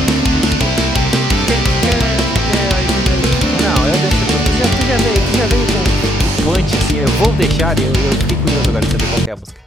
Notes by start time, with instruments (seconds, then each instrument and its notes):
Already playing: overdriven electric guitar C4 C5
0.07 picked electric bass D2, distorted electric guitar D3 A3 D4, snare
0.24 picked electric bass D2, distorted electric guitar D3 A3 D4, kick, crash
0.42 picked electric bass D2, distorted electric guitar D3 A3 D4, snare
0.52 kick
0.59 picked electric bass C2, distorted electric guitar C3 G3 C4, overdriven electric guitar E4 E5, kick, crash
0.77 picked electric bass C2, distorted electric guitar C3 G3 C4, snare
0.94 picked electric bass C2, distorted electric guitar C3 G3 C4, overdriven electric guitar G4 G5, kick, crash
1.12 distorted electric guitar C3 G3 C4, picked electric bass C3, snare
1.30 picked electric bass G2, distorted electric guitar C3 G3 C4, overdriven electric guitar A4 A5, kick, crash
1.48 picked electric bass C2, distorted electric guitar C3 G3 C4, overdriven electric guitar G4 G5, snare
1.64 picked electric bass C2, distorted electric guitar C3 G3 C4, kick, crash
1.82 picked electric bass E2, distorted electric guitar C3 G3 C4, overdriven electric guitar F4 F5, snare
1.92 kick
2.00 picked electric bass C2, distorted electric guitar C3 G3 C4, overdriven electric guitar E4 E5, kick, crash
2.18 distorted electric guitar C3 G3 C4, snare
2.35 picked electric bass A1, distorted electric guitar C3 G3 C4, overdriven electric guitar G4 G5, kick, crash
2.53 picked electric bass C2, distorted electric guitar C3 G3 C4, snare
2.70 picked electric bass C2, distorted electric guitar C3 G3 C4, overdriven electric guitar G4 G5, kick, crash
2.88 picked electric bass C2, distorted electric guitar C3 G3 C4, snare
3.05 picked electric bass C2, distorted electric guitar C3 G3 C4, kick, crash
3.23 picked electric bass C2, distorted electric guitar C3 G3 C4, overdriven electric guitar B3 B4, snare
3.33 kick
3.40 picked electric bass D2, distorted electric guitar D3 A3 D4, overdriven electric guitar C4 C5, kick, crash
3.58 picked electric bass D2, distorted electric guitar D3 A3 D4, overdriven electric guitar D4 D5, snare
3.75 picked electric bass D2, distorted electric guitar D3 A3 D4, kick, crash
3.93 distorted electric guitar D3 A3 D4, picked electric bass D3, overdriven electric guitar F#4 F#5, snare
4.11 picked electric bass A2, distorted electric guitar D3 A3 D4, overdriven electric guitar A4 A5, kick, crash
4.27 picked electric bass D2, distorted electric guitar D3 A3 D4, overdriven electric guitar F#4 F#5, snare
4.46 picked electric bass D2, distorted electric guitar D3 A3 D4, kick, crash
4.63 picked electric bass F#2, distorted electric guitar D3 A3 D4, overdriven electric guitar G4 G5, snare
4.72 kick
4.80 picked electric bass G1, distorted electric guitar G2 D3 G3, kick, crash
4.97 distorted electric guitar G2 D3 G3, snare
5.15 picked electric bass F1, distorted electric guitar G2 D3 G3, kick, crash
5.33 picked electric bass G1, distorted electric guitar G2 D3 G3, snare
5.50 picked electric bass G1, distorted electric guitar G2 D3 G3, kick, crash
5.67 picked electric bass G1, distorted electric guitar G2 D3 G3, snare
5.84 picked electric bass G1, distorted electric guitar G2 D3 G3, kick, snare
6.02 picked electric bass G1, distorted electric guitar G2 D3 G3, snare
6.19 picked electric bass G1, distorted electric guitar G2 D3 G3, kick, crash
6.37 picked electric bass G1, distorted electric guitar G2 D3, snare
6.54 picked electric bass G1, distorted electric guitar G2 D3, kick, ride
6.71 distorted electric guitar G2 D3 G3, snare
6.81 kick
6.89 picked electric bass D2, distorted electric guitar G2 D3, kick, ride
7.06 picked electric bass B1, distorted electric guitar G2 D3 G3, snare
7.24 picked electric bass D2, distorted electric guitar G2 D3, kick, ride
7.41 picked electric bass G1, distorted electric guitar G2 D3, snare
7.51 kick
7.59 picked electric bass G1, distorted electric guitar G2 D3, kick, ride
7.77 picked electric bass G1, distorted electric guitar G2 D3, snare
7.94 picked electric bass G1, distorted electric guitar G2 D3 G3, kick, ride
8.12 distorted electric guitar G2 D3, snare
8.21 kick
8.29 picked electric bass D2, distorted electric guitar G2 D3, kick, ride
8.47 picked electric bass B1, distorted electric guitar G2 D3 G3, snare
8.64 picked electric bass D2, distorted electric guitar G2 D3, kick, ride
8.81 picked electric bass E1, distorted electric guitar G2 D3, snare
8.91 kick
8.99 picked electric bass F1, distorted electric guitar F2 C3 F3, kick, crash
9.16 picked electric bass F1, distorted electric guitar F2 C3, snare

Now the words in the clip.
Um momento. Quer, quer, quer a efeméride final? Não, eu deixo tu. Tu já, tu já veio, tu já veio com, com o punch, assim, eu vou deixar, eu, eu fiquei curioso agora de saber qual que é a música.